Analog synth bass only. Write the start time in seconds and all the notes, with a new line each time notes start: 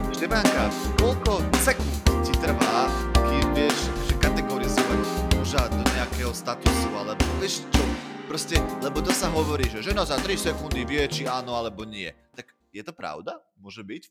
0.30 F1
0.57 C2
0.84 C2
0.98 F2
1.38 D#2
1.52 C2
1.79 D2
2.07 D#2
2.46 D#2
2.87 A#1
3.15 C2
3.42 A#1
3.82 C2
3.96 F1
4.09 G1
4.23 F1
4.63 F1
4.90 C2
5.17 C2
5.31 F2
5.71 D#2
5.85 C2
6.12 D2
6.66 D#2
7.20 D#2
7.74 C2
8.55 F1
8.96 G#1
9.23 F1
9.36 F2
9.90 G#1
10.17 G#1
10.44 D2
10.71 D#2
11.12 D#3
11.52 D#2
11.80 C2
12.06 C2
12.33 C3
12.60 C2
12.74 A#1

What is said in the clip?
Štepánka, koľko sekúnd ti trvá, kým vieš že kategorizovať muža do nejakého statusu, alebo vieš čo, proste, lebo to sa hovorí, že žena za 3 sekundy vie, či áno alebo nie. Tak je to pravda? Môže byť?